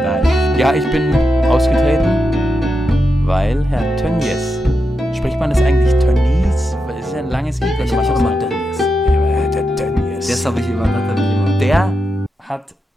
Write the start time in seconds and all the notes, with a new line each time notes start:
Already playing: E2 A3 C4 F#4
0.23 D2 D4 F#4
0.54 D4 F#4
0.84 D4 F#4
1.12 B1 D3 C4 E4
1.43 C4 E4
1.73 C4 E4
2.00 A1 D2 F#3 D4
2.32 F#3 D4
2.62 F#3 D4
2.89 F#1 D3 D4
3.77 A1 D2 A3 C4 F#4
4.07 E4
4.21 F#4
4.65 B1 D3 D4
4.99 E4
5.54 C2 D2 F#4
5.85 C4
6.16 A4
6.43 D2
6.72 E2
7.02 F#2
7.31 B1 G2
7.61 A4
7.92 G4
8.19 E2 D3 B3
8.51 A4
8.79 G4
9.07 D2 G2
9.38 F4
9.68 F4
9.96 F2 D3 B3
10.56 F4
10.84 G2 B3 F4 G4
11.17 D4
11.46 D4
11.73 G2 D3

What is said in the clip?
Nein. Ja, ich bin ausgetreten, weil Herr Tönnies, spricht man das eigentlich Tönnies? Weil es ist ja ein langes I, könnte Ich, man ich auch habe immer sagen. Dönnies. Ich habe, äh, der Tönnies. Das habe ich immer, das habe ich immer. der hat